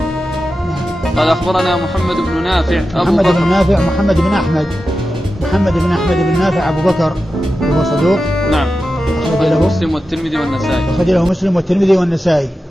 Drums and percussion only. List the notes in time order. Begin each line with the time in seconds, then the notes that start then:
0.05 brush sweep
0.32 snare, hi-hat pedal
0.76 snare
0.87 snare, hi-hat pedal
1.03 kick, crash
1.14 brush sweep, snare
1.41 snare, hi-hat pedal
1.58 snare, ride
1.69 brush sweep
1.96 snare, hi-hat pedal
2.14 snare
2.24 brush sweep, snare
2.51 snare, hi-hat pedal
2.68 snare
2.78 brush sweep, snare
3.05 snare, hi-hat pedal
3.22 snare
3.33 brush sweep, snare
3.60 snare, hi-hat pedal
3.77 kick, crash
3.87 brush sweep
4.15 snare, hi-hat pedal
4.32 snare
4.42 brush sweep, snare
4.70 snare, hi-hat pedal
4.87 kick, snare
4.98 snare
5.14 snare
5.24 snare, hi-hat pedal
5.41 kick, crash
5.52 brush sweep, snare
5.68 kick
5.79 snare, hi-hat pedal
5.96 snare
6.06 brush sweep, snare
6.34 snare, hi-hat pedal
6.61 brush sweep, snare
6.77 snare
6.88 snare, hi-hat pedal
7.15 brush sweep, snare
7.43 snare, hi-hat pedal
7.70 brush sweep, snare
7.97 snare, hi-hat pedal
8.24 brush sweep, snare
8.52 snare, hi-hat pedal
8.79 brush sweep, snare
9.06 snare, hi-hat pedal
9.24 snare, ride
9.34 brush sweep
9.61 snare, hi-hat pedal
9.89 brush sweep, snare
10.16 snare, hi-hat pedal
10.43 brush sweep, snare
10.71 snare, hi-hat pedal
10.87 snare
10.98 brush sweep, snare
11.25 snare, hi-hat pedal